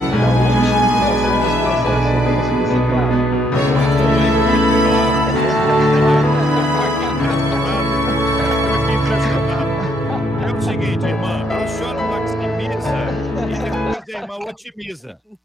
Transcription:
Already playing: C#2 C#3 E3 F#3 A3 E4 A4 E5 F#5 A5
0.10 B1 B2 G#3 D4 B4 G#5
0.36 B2
0.55 G#3 B3 D4 B4
0.82 G#4
0.99 B1 B2 G#3 D4 B4 D5
1.23 B4
1.41 E3 G#3 D4 B4 E5 G#5
1.65 D6
1.83 B1 B2 D3 G#3 D4 B4 D5 G#5
2.05 D5
2.25 G#3 D4 G#4 B4
2.48 B2
2.68 B1 B2 G#3 B3 D4 B4
2.89 B2
3.11 G#3 B3 D4 B4
3.32 B2
3.52 C#2 C#3 A3 E4 A4 C#5
3.75 C#3 D3 D5
3.80 D5
3.99 E3 A3 E5
4.23 A4
4.45 B3 E5 B5
4.50 B5
4.70 A4
4.92 A5
5.14 E6
5.32 D2 D3 A3 F#4 A4 A5
5.55 A2
5.77 A3
6.02 F#4
6.22 D2 E3 B3 E4 G#4 B5
6.49 D3
6.72 G#3
6.96 E4
7.15 C#2 A2 C#3 E3 C#4 E4 A4 C#6
7.19 C#2
7.25 A2
7.34 A2
7.42 A2 C#3
7.51 A2
7.67 A2 A3
7.76 A2
7.83 A2
7.90 A2 E4
7.98 A2
8.08 A2
8.15 A2 A4
8.24 A2
8.32 A2
8.40 A2 E4
8.50 A2
8.58 A2
8.63 A2 E5
8.74 A2
8.81 A2
8.89 A2 A5
8.99 A2
9.06 A2
9.12 A2 E5
9.23 A2
9.31 A2
9.35 A4
9.40 A2
9.49 A2
9.56 A2
9.61 A2 E4
9.72 A2
9.80 A2
9.84 C#3
9.89 A2
9.96 A2
10.05 A2 A3
10.12 A2
10.21 A2
10.29 A2 C#3
10.38 A2
10.46 A2
10.55 A2 A3
10.62 A2
10.70 A2
10.78 A2 C#3
10.87 A2
10.95 A2
11.02 A1 A2 A3 E4 C#5
11.28 E2
11.50 E3 A3 C#4 G#4 A4 E5
11.76 E4
11.98 A3 E4 A4 C#5 E5 B5
12.22 E4
12.42 E3 C#4 A4 E5
12.64 A5
12.85 C#2 C#3 A3 E4 C#5 A5
13.07 C#3
13.28 E3 A3 C#4 A4
13.53 E4
13.72 A3 E4 A4 B4 C#5 G#5

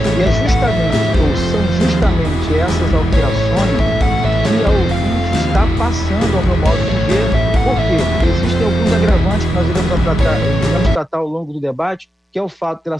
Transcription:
Already playing: A2 E3 A3 E4 A4 C#5
0.04 A1 E3 A3 C#4 E4, snare, clap, open hi-hat
0.26 A1 A2 E3 A3 C#4 E4 E5, kick
0.47 A1 E3 A3 C#4 E4 F#5, kick, open hi-hat
0.67 A1 A3 C#4 E4 E5
0.71 A2 E3
0.91 A2 E3 A3 C#4 E4 E5, snare, clap, open hi-hat
1.13 F1 F2 C3 F3 A3 C4 F4 A4 C5, kick, snare
1.35 F1 F3 A3 C4 F4 C5, open hi-hat
1.58 F1 A3 C4 F4
1.80 D#2 F3 A3 C4 F4, snare, clap, open hi-hat
2.02 E1 E2 B2 E3 G#3 B3 E4 G#4 B4, kick
2.24 E1 E3 G#3 B3 E4, open hi-hat
2.46 E1 E3 G#3 B3 E4
2.68 E1 E3 G#3 B3 E4, snare, clap, open hi-hat
2.91 E1 G#3 B3 E4, kick
3.12 A1 A2 E3 A3 C#4 E4 A4 C#5, kick, open hi-hat
3.35 A1 A3 C#4 E4 C#5
3.56 A1 E3 A3 C#4 E4, snare, clap, open hi-hat
3.79 A1 A2 E3 A3 C#4 E4 E5, kick
4.00 A1 E3 A3 C#4 E4 F#5, kick, open hi-hat
4.23 A1 A2 E3 A3 C#4 E4 E5
4.44 A2 E3 A3 C#4 E4 C#5, snare, clap, open hi-hat
4.66 F1 F2 C3 F3 A3 C4 F4 A4 C5, kick
4.89 F1 F3 A3 C4 F4 F5, open hi-hat
5.11 F1 A3 C4 F4
5.33 D#2 F3 A3 C4 F4, snare, clap, open hi-hat
5.54 E1 E2 B2 E3 G#3 B3 E4 G#4 B4, kick
5.77 E1 E3 G#3 B3 E4, open hi-hat
6.00 E1 E3 G#3 B3 E4
6.21 E1 E3 G#3 B3 E4, snare, clap, open hi-hat
6.43 E1 G#3 B3 E4, kick
6.65 A1 A2 E3 A3 C#4 E4 A4 C#5, kick, crash
6.88 A1 A3 C#4 E4 C#5
7.09 A1 E3 A3 C#4 E4, snare, clap, open hi-hat
7.32 A1 A2 E3 A3 C#4 E4 E5, kick
7.53 A1 E3 A3 C#4 E4 F#5, kick, open hi-hat
7.75 A1 A2 E3 A3 C#4 E4 E5
7.97 E1 A2 E3 A3 C#4 E4 E5, snare, clap, open hi-hat
8.20 F1 F2 C3 F3 A3 C4 F4 A4 C5, kick, snare
8.42 F1 F3 A3 C4 F4 C5, open hi-hat
8.64 F1 A3 C4 F4
8.86 F1 F3 A3 C4 F4, snare, clap, open hi-hat
9.08 E1 E2 B2 E3 G#3 B3 E4 G#4 B4, kick
9.30 E1 E3 G#3 B3 E4, open hi-hat
9.52 E1 E3 G#3 B3 E4
9.74 E1 E3 G#3 B3 E4, snare, clap, open hi-hat
9.96 B1 G#3 B3 E4, kick, snare
10.18 A1 A2 E3 A3 C#4 E4 A4 C#5, kick, open hi-hat
10.40 A1 A3 C#4 E4 C#5
10.62 A1 E3 A3 C#4 E4, snare, clap, open hi-hat
10.85 A1 A2 E3 A3 C#4 E4 E5, kick

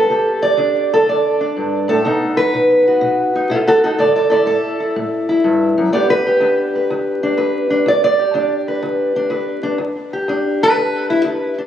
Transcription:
Already playing: B3 D4 A4
0.10 E2 G4
0.43 D5
0.57 E2 D4
0.94 A4
1.06 E2 D5
1.41 D4
1.57 G2
1.88 A2 A4
2.05 B2 B3 D#4
2.37 B4
2.54 B2
2.87 F#4
3.01 B2
3.35 D#4
3.50 B2 F#4 A4
3.67 F#4 A4
3.84 D#4 F#4 A4
3.99 A2 A4 D5
4.16 A4 D5
4.30 E4 A4 D5
4.46 A2 A4
4.80 E4
4.96 A2
5.29 E4
5.44 G2
5.78 F#2
5.93 E2 B3 D4 G4 D5
6.10 B4
6.27 G4
6.40 E2 D4
6.75 B4
6.90 E2
7.23 D4
7.37 E2 B4
7.70 D4
7.86 E2 D5
8.04 D5
8.19 G4
8.34 E2 D4
8.68 B4
8.83 E2
9.16 D4
9.30 E2 B4
9.63 D4
9.78 E2
10.13 G4
10.28 E2 D4
10.63 B4
10.77 E2
11.10 E4
11.24 E2 B4
11.58 D4

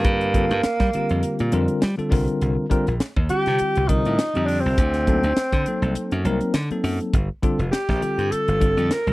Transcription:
Already playing: D3 G3 A#3 C4 F4 A4
0.04 G2, kick, closed hi-hat
0.21 closed hi-hat
0.33 D3 G3 C4 F4 A4, kick, closed hi-hat
0.49 G2 F4 A4, closed hi-hat
0.63 muted slap bass stroke, snare, closed hi-hat
0.80 G3, kick, snare, closed hi-hat
0.93 D3 G3 C4 F4 G4, muted slap bass stroke, closed hi-hat
1.09 F2, closed hi-hat
1.23 muted slap bass stroke, closed hi-hat
1.39 A#2, closed hi-hat
1.52 F2 D3 G3 C4 F4 A#4, closed hi-hat
1.68 muted slap bass stroke, closed hi-hat
1.81 G3 F4, snare, closed hi-hat
1.97 D3 G3 C4 F4 A4, muted slap bass stroke, closed hi-hat
2.09 C2 D3 G3 C4 F4 A#4, kick, open hi-hat
2.28 closed hi-hat
2.41 C2, closed hi-hat
2.70 D3 G3 C4 F4 A#4, muted slap bass stroke, kick, closed hi-hat
2.86 A#1 F4 A#4, closed hi-hat
3.00 snare, closed hi-hat
3.16 D#2, kick
3.29 D3 G3 C4 F4 G4, muted slap bass stroke, closed hi-hat
3.46 C3, snare, closed hi-hat
3.59 muted slap bass stroke, closed hi-hat
3.75 C2, closed hi-hat
3.88 D3 G3 C4 D#4 F4 A#4, kick, closed hi-hat
4.05 A2, closed hi-hat
4.18 F4 C5, snare, closed hi-hat
4.34 F2 D3 G3 C4 F4 G4, closed hi-hat
4.46 D4, open hi-hat
4.60 C4
4.66 C2
4.78 D2, kick, closed hi-hat
4.94 snare, closed hi-hat
5.07 F#3 A#3 C4 D#4 A4, kick, closed hi-hat
5.23 D2 D#4, closed hi-hat
5.37 snare, closed hi-hat
5.52 D3, kick, closed hi-hat
5.65 F#3 A#3 C4 D#4 A4, muted slap bass stroke, closed hi-hat
5.82 C2, closed hi-hat
5.95 muted slap bass stroke, closed hi-hat
6.11 F#2, closed hi-hat
6.25 C2 F#3 A#3 C4 D#4 A#4, closed hi-hat
6.41 muted slap bass stroke, closed hi-hat
6.54 D3 D#4 A4, snare, closed hi-hat
6.70 F#3 A#3 C4 D#4 A4, muted slap bass stroke, closed hi-hat
6.84 F#2, open hi-hat
7.01 closed hi-hat
7.14 G1, kick, closed hi-hat
7.43 D3 G3 C4 F4 A4, muted slap bass stroke, kick, closed hi-hat
7.58 F1 F4 A4, closed hi-hat
7.71 G4, snare, closed hi-hat
7.89 A#1, kick, snare
8.01 D3 G3 C4 F4 A4, muted slap bass stroke, closed hi-hat
8.18 G2, closed hi-hat
8.31 A4, muted slap bass stroke, closed hi-hat
8.48 G1, closed hi-hat
8.60 D3 G3 C4 F4 A4, kick, closed hi-hat
8.77 F2, closed hi-hat
8.91 F4 A#4 C5, snare, closed hi-hat
9.07 C2 D3 G3 C4 F4 A#4, closed hi-hat

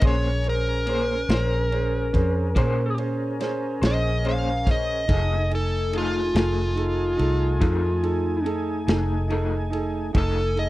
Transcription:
0.00 A#1 A#3 C#4 G#4 A#4 C5, kick, ride
0.04 C#5 C6
0.44 C#4 G#4 C5, ride
0.49 A#4
0.86 A#3 C#4 G#4 C5, ride
1.29 A#1 C#4 G#4 C5, snare, ride
1.72 C#4 G#4 C5, ride
2.13 F2 C#4 G#4 C5, kick, ride
2.55 A#2 A#3 C#4 G#4 C5, kick, ride
2.98 C#4 G#4 C5, ride
3.40 C#4 G#4 C5, snare, ride
3.82 A#1 C#4 G#4 C5, snare, ride
3.87 D#5
4.23 A#3 C#4 G#4 C5, ride
4.28 F5
4.65 C#4 G#4 C5, kick, snare, ride
4.71 D#5
5.08 F1 F3 A3 D#4 G#4 A4 G#5, kick, ride
5.50 D#4 A4 G#5, ride
5.55 A4
5.91 F3 A3 D#4 G#4 A4, ride
5.95 D#4 F4 G#4
6.33 F1 A3 D#4 G#4 A4, snare, ride
6.75 D#4 G#4 A4, ride
7.17 C2 D#4 G#4 A4, ride
7.59 F2 F3 A3 D#4 G#4 A4, kick, ride
8.02 D#4 G#4 A4, ride
8.44 D#4 G#4 A4, ride
8.87 F1 A3 D#4 G#4 A4, snare, ride
9.28 F3 A3 D#4 G#4 A4, ride
9.32 G#4
9.70 D#4 G#4 A4, ride
10.13 F1 F3 A3 D#4 G#4 A4 D#5 G#5, kick, ride
10.18 A4
10.55 D#4 G#4 A4 D#5, ride

